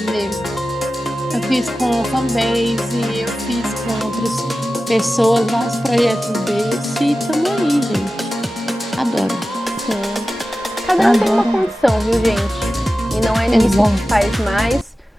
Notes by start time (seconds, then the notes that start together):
Already playing: A#5
0.07 C#2 C#3 G#3 C#4 F4 A#4 C5, riser, maracas
0.19 maracas
0.32 open hi-hat
0.44 G#3 C#4 F4 A#4, maracas
0.57 C5, maracas
0.69 maracas
0.81 G#3 C#4 F4 C5, open hi-hat
0.94 maracas
1.06 G#3 C#4 F4 C5, maracas
1.18 maracas
1.30 F4, open hi-hat
1.42 G#3 C#4 F4 C5, maracas
1.54 maracas
1.67 G#3 C#4 F4 C5, maracas
1.80 G#4, open hi-hat
1.92 maracas
2.04 G#3 C#4 F4 C5, maracas
2.16 maracas
2.29 open hi-hat
2.41 G#3 C#4 F4 A#4, maracas
2.55 maracas
2.66 maracas
2.78 G#3 C#4 F4 C5, open hi-hat
2.90 maracas
3.02 G#3 C#4 F4 C5, maracas
3.15 maracas
3.27 G#3 C#4 F4 C5, open hi-hat
3.39 maracas
3.52 maracas
3.64 G#3 C#4 F4 C5, maracas
3.76 open hi-hat
3.89 maracas
4.01 C3 C#3 A#3 C#4 F4 C5, snare, closed hi-hat, riser, maracas
4.13 A#3, snare, closed hi-hat, maracas
4.26 A#1 A#3, snare, closed hi-hat, open hi-hat
4.38 A#1 A#3 C#4 F4 A#4, closed hi-hat, maracas
4.50 A#3 C#5, snare, closed hi-hat, maracas
4.62 A#3, closed hi-hat, maracas
4.75 A#1 A#3 C#4 F4 C5, closed hi-hat, open hi-hat
4.87 A#1 A#3, snare, closed hi-hat, maracas
4.99 A#3 C#4 F4 C5 C#5, snare, closed hi-hat, maracas
5.12 maracas
5.24 A#1 A#3, closed hi-hat, open hi-hat
5.36 A#1 A#3 C#4 F4 C5 F#5, closed hi-hat, maracas
5.48 F5, snare, closed hi-hat, maracas
5.61 A#3 C#4 F4 C5, closed hi-hat, maracas
5.73 A#1 A#3, closed hi-hat, open hi-hat
5.85 A#1, closed hi-hat, maracas
5.98 A#3 C#4 F4 C5 D#5, snare, closed hi-hat, open hi-hat, maracas
6.10 A#3, closed hi-hat, maracas
6.22 A#1, closed hi-hat, open hi-hat
6.35 A#1 A#3 C#4 F4 A#4, closed hi-hat, maracas
6.47 A#3 F5, snare, closed hi-hat, maracas
6.59 closed hi-hat, maracas
6.71 A#1 A#3 C#4 F4 C5, closed hi-hat, open hi-hat
6.84 A#1 A#3, closed hi-hat, maracas
6.96 A#3 C#4 F4 C5 F5, snare, closed hi-hat, maracas
7.08 A#3, maracas
7.21 A#1 A#3, closed hi-hat, open hi-hat
7.33 A#1 A#3 C#4 F4 C5 F#5, closed hi-hat, maracas
7.45 A#3 F5, snare, closed hi-hat, maracas
7.58 A#3 C#4 F4 C5, closed hi-hat, maracas
7.70 A#1, closed hi-hat, open hi-hat
7.82 A#1 A#3, closed hi-hat, maracas
7.94 A#3 C#4 F4 G#4 C5, kick, snare, closed hi-hat, maracas
8.07 snare, closed hi-hat, maracas
8.19 A#1 A#3, snare, closed hi-hat, open hi-hat
8.31 A#1 A#3 C#4 F4 A#4, closed hi-hat, maracas
8.43 A#4, kick, snare, closed hi-hat, maracas
8.56 A#3, closed hi-hat, maracas
8.68 A#1 A#3 C#4 F4 C5, snare, closed hi-hat, open hi-hat
8.80 A#1, snare, closed hi-hat, maracas
8.93 A#3 C#4 F4 A#4 C5, kick, snare, closed hi-hat, maracas
9.05 maracas
9.17 A#1 A#3, snare, closed hi-hat, open hi-hat
9.29 A#1 A#3 C#4 F4 A#4 C#5, closed hi-hat, maracas
9.42 C5, kick, snare, closed hi-hat, maracas
9.54 A#3, closed hi-hat, maracas
9.67 A#1 A#3 C#4 F4 C5, snare, closed hi-hat, open hi-hat
9.79 A#1, closed hi-hat, maracas
9.90 A#3 C#4 F4 A#4 C5, kick, snare, closed hi-hat, open hi-hat, maracas
10.03 snare, closed hi-hat, maracas
10.16 A#1 A#3, snare, closed hi-hat, open hi-hat
10.28 A#1 A#3 C#4 F4 A#4, snare, closed hi-hat, maracas
10.40 A#3 C#4 F4 C5, kick, snare, closed hi-hat, maracas
10.52 snare, closed hi-hat, maracas
10.65 A#1 A#3, snare, closed hi-hat, open hi-hat
10.77 A#1 A#3 C#4 F4 A#4, snare, closed hi-hat, maracas
10.90 A#3 C#4 F4 C5, kick, snare, closed hi-hat, maracas
11.02 snare, closed hi-hat, maracas
11.14 A#1 A#3 C#4 F4 C5, snare, closed hi-hat, open hi-hat
11.26 A#1 D#5, snare, closed hi-hat, maracas
11.88 C3 C#3 A#3 C#4 F4 A#4 C5, kick, closed hi-hat, maracas
12.00 snare, closed hi-hat, maracas
12.12 A#1 F4, snare, closed hi-hat, open hi-hat
12.25 A#1 A#3 C#4 F4 A#4, closed hi-hat, maracas
12.37 C#5, kick, snare, clap, closed hi-hat, maracas
12.49 F4, closed hi-hat, maracas
12.62 A#1 A#3 C#4 F4 C5, closed hi-hat, open hi-hat
12.74 A#1, snare, closed hi-hat, maracas
12.86 A#3 C#4 F4 C5, kick, closed hi-hat, maracas
12.99 A#3, maracas
13.11 A#1, closed hi-hat, open hi-hat
13.22 A#1 A#3 C#4 F4 C5, closed hi-hat, maracas
13.35 A#3, kick, snare, clap, closed hi-hat, maracas
13.48 A#3 C#4 F4 C5, closed hi-hat, maracas
13.60 A#1 F4 A#4, closed hi-hat, open hi-hat
13.72 A#1 A#3, closed hi-hat, maracas
13.85 A#3 C#4 F4 C5, kick, closed hi-hat, open hi-hat, maracas
13.97 F4, closed hi-hat, maracas
14.09 A#1 A#3, closed hi-hat, open hi-hat
14.21 A#1 A#3 C#4 F4 A#4, closed hi-hat, maracas
14.34 F4, kick, snare, clap, closed hi-hat, maracas
14.46 A#3, closed hi-hat, maracas
14.58 A#1 A#3 C#4 F4 C5, closed hi-hat, open hi-hat
14.71 A#1 F4, closed hi-hat, maracas